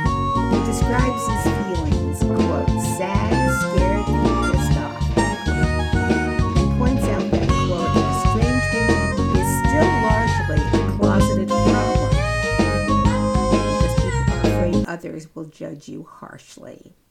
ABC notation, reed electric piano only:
X:1
M:4/4
L:1/16
Q:"Swing" 1/4=129
K:F#
V:1 name="Reed electric piano"
[A,CFA]2 [A,CFA] [A,CFA]6 z6 z | [=A,=C=F=A]2 [A,CFA] [A,CFA]6 z6 z | [A,=DEG]2 [A,DEG] [A,DEG]6 z4 z [A,^DFA]2- | [A,DFA] z [A,DFA] [A,DFA]4- [A,DFA] [G,CEG]6 z2 |
[F,A,CFA]6 z8 [F,A,CFA]2 | [F,A,CFA]6 z8 [G,^B,DG^B]2- | [G,^B,DG^B]4 z8 z2 [G,B,DGB]2 | [G,^B,DG^B]6 z8 [G,B,DGB]2 |]